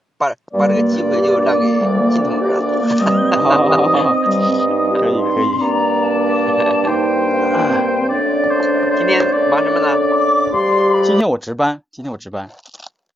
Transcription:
0.53 G2 G3 A#3 D5
0.75 A#3
0.96 D4
1.17 G4
1.37 D4
1.59 A#3
1.79 D2 G3
2.00 A#3
2.20 D4
2.40 G4
2.60 D4
2.80 A#3
3.00 G2 G3 C4 D#5
3.21 C4
3.41 D#4
3.62 G4
3.84 D#4
4.05 C4
4.26 G2 G3
4.48 C4
4.69 D#4
4.92 G4
5.14 D#4 C6
5.37 C4
5.60 G2 A#3 D4 D5 A#5
6.04 A5
6.86 A#3 D#4 C5 G5
7.27 D4
7.68 C4
8.07 F#2 A3 D4 D5
8.50 C5
8.91 C5
9.31 A3 D4 D5
10.12 D6
10.52 F2 G3 G4 D5 C6
10.93 B5

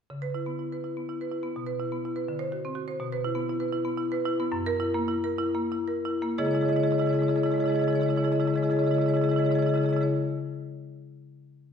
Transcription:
0.10 C#3
0.22 B4
0.34 E4
0.46 B3
0.59 E4
0.72 B4
0.84 E4
0.97 B3
1.09 E4
1.21 B4
1.32 E4
1.43 B3
1.56 B2
1.67 B4
1.80 E4
1.92 B3
2.05 E4
2.16 B4
2.28 D3
2.39 C5
2.52 F#4
2.65 C4
2.75 F#4
2.88 C5
3.00 B2
3.12 B4
3.25 E4
3.35 B3
3.49 E4
3.60 B4
3.72 E4
3.85 B3
3.98 E4
4.12 B4
4.25 E4
4.40 B3
4.52 F#2
4.66 A#4
4.80 E4
4.94 A#3
5.08 E4
5.24 A#4
5.38 E4
5.55 A#3
5.72 E4
5.88 A#4
6.05 E4
6.22 A#3
6.38 C#3 G#3 E4 G#4 C#5 D#5
6.45 C#3 G#3 E4 G#4 C#5 D#5
6.51 G#3 E4 G#4 C#5 D#5
6.56 C#3 C#5
6.61 G#3 E4 G#4 D#5
6.65 C#3 G#3 G#4 C#5 D#5
6.70 C#3 E4 C#5
6.76 G#3 E4 G#4 C#5 D#5
6.83 C#3 G#3 E4 G#4 D#5
6.87 G#4 C#5 D#5
6.92 C#3 G#3 E4 C#5
6.98 G#3 E4 G#4 C#5 D#5
7.02 C#3
7.06 G#3 E4 G#4 C#5 D#5
7.11 C#3 E4 G#4 D#5
7.16 C#3 G#3 C#5
7.21 E4 G#4 C#5 D#5
7.27 C#3 G#3 E4 G#4 D#5
7.31 C#5
7.36 C#3 G#3 E4 G#4 C#5 D#5
7.43 C#3 G#3 E4 G#4 C#5 D#5
7.51 G#3 E4 G#4 C#5 D#5
7.56 C#3 E4 D#5
7.60 C#3 G#3 G#4 C#5
7.66 E4 G#4 C#5 D#5
7.70 C#3 G#3 E4
7.74 G#4 C#5 D#5
7.78 C#3 G#3 E4 C#5 D#5
7.84 G#3 E4 G#4
7.89 C#3 G#4 C#5 D#5
7.95 G#3 E4 C#5 D#5
7.99 C#3 E4 G#4 C#5 D#5
8.06 C#3 G#3 E4 G#4 D#5
8.10 C#5
8.15 G#3 E4 G#4 C#5 D#5
8.19 C#3 G#3
8.24 C#3 E4 G#4 C#5 D#5
8.31 G#3 E4 G#4 C#5 D#5
8.36 C#3 G#3
8.40 E4 G#4 C#5 D#5
8.45 C#3 G#3 E4 G#4 D#5
8.50 C#5
8.54 C#3 G#3 E4 G#4 C#5 D#5
8.62 C#3 G#3 E4 G#4 C#5 D#5
8.70 C#3 G#3 E4 G#4 C#5 D#5
8.77 C#3 E4 G#4 C#5 D#5
8.82 G#3 E4
8.86 C#3 G#4 C#5 D#5
8.91 G#3 E4 G#4 C#5 D#5
8.96 C#3 G#3 E4
9.01 G#4 C#5 D#5
9.06 C#3 G#3 E4 C#5 D#5
9.10 E4 G#4
9.14 C#3 G#3 G#4 C#5 D#5
9.21 C#3 G#3 E4 G#4 C#5 D#5
9.29 G#3 E4 G#4 C#5 D#5
9.34 C#3 E4 C#5
9.39 C#3 G#3 G#4 D#5
9.44 E4 G#4 C#5 D#5
9.49 C#3 G#3 E4 C#5
9.55 C#3 G#3 E4 G#4 D#5
9.59 G#4 C#5 D#5
9.66 C#3 G#3 E4 G#4 C#5 D#5
9.74 C#3 G#3 E4 G#4 C#5 D#5
9.81 C#3 G#3 E4 C#5 D#5
9.86 E4 G#4 C#5
9.91 C#3 G#3 G#4 D#5
9.96 E4 C#5 D#5
10.01 C#3 G#3 E4 G#4 C#5

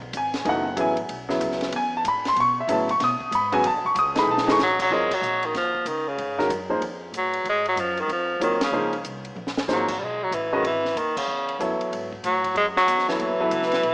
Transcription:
Already playing: B1
0.02 kick
0.13 G#1 G#5, hi-hat pedal, ride
0.34 snare, ride
0.45 F#1 B2 E3 A3 D#4, ride
0.49 F#5
0.77 A1 C#3 F#3 B3 E4 G#5, hi-hat pedal, ride
0.97 ride
1.09 B1, ride
1.29 C#3 F#3 B3 E4, snare
1.40 C#2, hi-hat pedal, ride
1.52 snare
1.61 snare, ride
1.72 E2 G#5, ride
1.97 A5
2.04 G#2 B5, hi-hat pedal, ride
2.25 C6, snare, ride
2.36 B2, ride
2.40 C#6
2.60 E5
2.67 A2 C#3 F#3 B3 E4, hi-hat pedal, ride
2.72 A5
2.89 C#6, ride
3.00 B2, snare, ride
3.04 D#6
3.20 muted upright bass stroke, kick
3.31 G#2 B5, hi-hat pedal, ride
3.52 C#3 F#3 B3 F#4 G#5, ride
3.63 E2, ride
3.67 A5
3.74 B1
3.85 A1 C#6
3.95 C#2 D#6, hi-hat pedal, ride
4.15 E3 A3 D#4 G#4 B5, snare, ride
4.26 B1
4.31 A5
4.38 snare
4.47 E3 A3 D#4 G#4, snare
4.52 C#6
4.59 A1, snare, hi-hat pedal
4.63 F#3
4.79 F#3, kick, crash
4.90 G#1 F#3 G#3 C4 F4 A#4 C#5
5.11 F#3, kick, crash
5.21 A#1, hi-hat pedal
5.43 D#3, ride
5.53 D#2 F3, snare, ride
5.75 kick
5.85 C#2 D#3, hi-hat pedal, ride
6.08 C#3
6.17 G#2, ride
6.38 D#3 G#3 C#4 F#4 A#4, snare
6.49 F#2, hi-hat pedal, ride
6.70 F3 A#3 D#4 G#4 C5
6.81 F2, ride
7.12 A2, hi-hat pedal, ride
7.18 F#3
7.33 ride
7.44 G#2, ride
7.49 G#3
7.66 F#3, ride
7.76 F#2, hi-hat pedal, ride
7.80 F3
7.97 D#3, ride
8.08 F2, ride
8.12 F3
8.40 D#2 D#3 F#3 C4 F4 A#4 C#5, hi-hat pedal, ride
8.61 C#3, snare, ride
8.72 C#2 F3 A#3 D#4 G#4 C5
8.93 ride
9.04 C2, hi-hat pedal, ride
9.25 ride
9.35 A#1, mid tom
9.47 snare
9.57 snare
9.68 G#1 F3 F#3 A#3 D#4 G#4 C5, snare, hi-hat pedal
9.88 kick, crash
9.99 B1 G3
10.04 G#3
10.23 F#3
10.31 A1 E3, hi-hat pedal, ride
10.53 D#3 G#3 C#4 F#4 B4 D#5
10.63 G#1 E3, ride
10.85 snare
10.95 D#2 D#3, hi-hat pedal, ride
11.17 C#3, kick, crash
11.27 E2
11.49 ride
11.59 F#2 F#3 B3 E4 A4 C#5, hi-hat pedal, ride
11.79 muted upright bass stroke, ride
11.91 G#2, ride
12.12 kick
12.23 A2 F#3, hi-hat pedal, ride
12.44 kick, ride
12.55 F#2 G#3, ride
12.76 F#3, snare
12.87 E2, hi-hat pedal, ride
12.98 snare
13.08 E3 F#3 B3 E4 A4 C#5, snare
13.19 D#2, ride
13.39 F#3 B3 E4 A4 B4, muted upright bass stroke
13.50 C#2, hi-hat pedal, ride
13.62 snare
13.72 snare, ride
13.83 B1, ride

